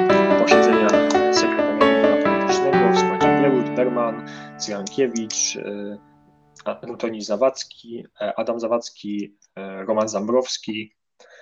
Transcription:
Already playing: E5
0.09 G3 E4
0.30 D4
0.51 A3 F#4 D5
0.73 E4
0.93 D4
1.14 F#4
1.36 E4
1.59 D4
1.81 A3 C#4 C#5
2.04 D4
2.25 G3 E4
2.49 F#4
2.73 F#3 G4
2.96 A4
3.21 D3 A3 D4 A4 F#5

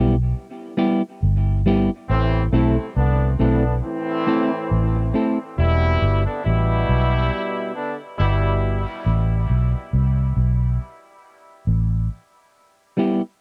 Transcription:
Already playing: B1 G3 B3 E4 G4
0.77 G3 B3 E4 G4
1.23 G1
1.66 G3 B3 E4 G4
2.09 A1 A2 E3 C4
2.52 B1 C3 A3 C4 E4 A4
2.96 C2 D3 B3 D4
3.39 B1 D3 A3 B3 C4 D4 E4 A4
3.83 A2 E3 C4
4.27 A3 C4 E4 A4
4.71 A1
4.96 muted clean electric guitar stroke
5.14 A3 C4 E4 A4
5.58 E1 B2 G3 E4
6.02 G1
6.26 D3 B3 D4
6.44 A1 B2 G3 E4
6.89 B1
7.75 D3 B3 D4
8.17 G1 B2 G3 E4
9.06 A1
9.50 B1
9.93 C2
10.37 B1
11.67 A1
12.97 G3 B3 E4 G4

